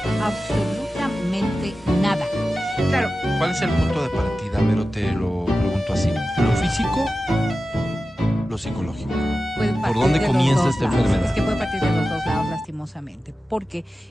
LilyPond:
<<
  \new Staff \with { instrumentName = "Violin" } { \time 4/4 \key d \major \tempo 4 = 133 e''4 d''4 cis''4. r8 | d''4. fis''8 e''8 fis''8 g''8 fis''8 | e''8 b'4. r2 | d''4. g''8 fis''8 g''8 a''8 g''8 |
fis''8 e''4. r2 | fis''4. a''8 fis''8 a''8 b''8 r8 | e''4. g''8 fis''8 g''8 a''8 r8 | }
  \new Staff \with { instrumentName = "String section" } { \time 4/4 \key d \major <d' fis' a'>8 r8 <d' fis' a'>8 r8 <cis' e' a'>8 r8 <cis' e' a'>8 r8 | <d' e' fis'>8 r8 <d' e' fis'>8 r8 <ais cis' fis'>8 r8 <ais cis' fis'>8 r8 | <b e' g'>8 r8 <b e' g'>8 r8 <a d' g'>8 r8 <a d' g'>8 r8 | <bes d' g'>8 r8 <bes d' g'>8 r8 <b d' g'>8 r8 <b d' g'>8 r8 |
<a cis' e'>8 r8 <a cis' e'>8 r8 <a cis' e'>8 r8 <a cis' e'>8 r8 | <a d' fis'>8 r8 <a d' fis'>8 r8 <b dis' fis'>8 r8 <b dis' fis'>8 r8 | <d' e' g'>8 r8 <d' e' g'>8 r8 <d' e' a'>8 r8 <d' e' a'>8 r8 | }
  \new Staff \with { instrumentName = "Grand piano" } { \clef bass \time 4/4 \key d \major <a,, a, fis a d' a'>8 r8 <a,, a, fis a d' a'>8 r8 <a,, a, e a cis' a'>8 r8 <e,, e, e a cis' a'>8 r8 | <d, d e a d' fis'>8 r8 <a,, a, e a d' fis'>8 r8 <fis, cis fis ais fis'>8 r8 <cis, cis fis ais fis'>8 r32 cis,32 d,32 ees,32 | <e, e g b g'>8 r8 <b,, b, e g b g'>8 r8 <a,, a, e a d' g'>8 r8 <e,, e, e a d' g'>8 r8 | <bes,, bes, f bes d' g'>8 r8 <f,, f, f bes d' g'>8 r8 <b,, b, d g b g'>8 r8 <b,, b, d g b g'>8 r8 |
<a,, a, cis e a e'>8 r8 <e,, e, cis e a e'>8 r8 <a,, a, cis e a e'>8 r8 <e,, e, cis e a e'>8 r32 b,,32 c,32 cis,32 | <d, d fis a fis'>8 r8 <a,, a, d fis a fis'>8 r8 <b,, b, dis fis b fis'>8 r8 <fis,, fis, dis fis b fis'>8 r32 gis,,32 a,,32 bes,,32 | <b,, b, e b d' g'>8 r8 <b,, b, e b d' g'>8 r8 <a,, a, e a d' a'>8 r8 <e,, e, e a d' a'>8 r8 | }
  \new Staff \with { instrumentName = "Double bass" } { \clef bass \time 4/4 \key d \major a,,8 r8 a,,8 r2 r8 | d,8 r8 a,,8 r8 fis,,8 r8 cis,8 d,8 | e,8 r8 b,,8 r8 a,,8 r8 e,,8 r8 | bes,,8 r8 f,,8 r8 b,,8 r8 b,,8 r8 |
a,,8 r8 e,,8 r8 a,,8 r8 e,,8 c,8 | d,8 r8 a,,8 r8 b,,8 r8 fis,,8 a,,8 | b,,8 r8 b,,8 r8 a,,8 r8 e,,8 r8 | }
>>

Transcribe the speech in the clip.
absolutamente nada. Claro, ¿Cuál es el punto de partida? Vero, te lo pregunto así. Mm. ¿Lo físico? ¿Lo psicológico? puede ¿Por dónde comienza esta lados. enfermedad? Es que puede partir de los dos lados lastimosamente, porque